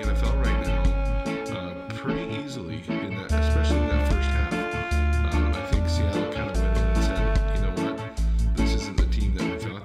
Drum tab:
HH |xxxxxxxx--------|xxx-xxxxxxxxxxx-|xxxxxxxxxxx-xxx-|
SD |-r--r-----------|----r-------r---|-r--r-------r-r-|
BD |----o-----------|----o-------o---|----o-------o---|